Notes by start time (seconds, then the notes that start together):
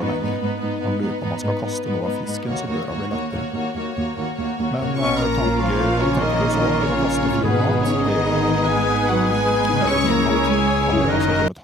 0.02 G#2 B3 D#4 B4
0.22 G#2 B3 D#4 B4
0.41 G#2 B3 D#4 B4
0.60 G#2 B3 D#4 B4
0.80 G#2 B3 D#4 B4
1.00 G#2 B3 D#4 B4
1.21 G#2 B3 D#4 B4
1.42 G#2 B3 D#4 B4
1.63 G#2 B3 D#4 B4
1.83 G#2 B3 D#4 B4
2.04 G#2 B3 D#4 B4
2.25 G#2 B3 D#4 B4
2.46 D#2 A#3 F#4 C#5
2.68 D#2 A#3 F#4 C#5
2.90 D#2 A#3 F#4 C#5
3.11 D#2 A#3 F#4 C#5
3.32 D#2 A#3 F#4 C#5
3.53 D#2 A#3 F#4 C#5
3.75 D#2 A#3 F#4 C#5
3.95 D#2 A#3 F#4 C#5
4.16 D#2 A#3 F#4 C#5
4.36 D#2 A#3 C#5
4.41 F#4
4.56 D#2 A#3 C#5
4.60 F#4
4.76 C#5
4.80 D#2 A#2 A#3 F#4
4.86 A#3
4.91 C#4
4.96 A#1 F4 C#6
5.00 A#3 C#4 F4 C#5 C#6
5.19 A#3 A#4 A#5
5.40 C#4 F4
5.58 F3 F4 F5
6.00 C#3 C#4 F4 C#5
6.21 D#3 D#4 A#4 D#5
6.41 G#4
6.61 C#4 F4 A#4
6.83 C#3 C#4 F4 C#5
7.23 C#4 F4
7.27 G#2
7.32 B3
7.36 D#4
7.41 G#1 G#2 B2 B3 G#4 B4 D#6
7.45 B3 D#4
7.84 C#3 B3 C#4 D#4 C#5
8.04 D#3 D#4 D#5
8.48 B3 D#4
8.66 G#3 G#4 B4 G#5
9.08 F#3 B3 D#4 F#4 F#5
9.28 G#3 G#4 B4 G#5
9.69 C#3 B3 D#4
9.75 C#4
9.80 E4
9.85 C#2 C#4 E4 G#4 C#5 C#6 E6
9.89 C#4 C#5
10.07 A#3 A#4 A#5
10.28 G#3 E4
10.47 G#3 G#4 G#5
10.89 F#2 C#3 G#3 C#4 E4 C#5
10.97 C#4 F#4
11.06 F#1 A#3 C#4 A#4 F#6
11.10 D#3 D#4 D#5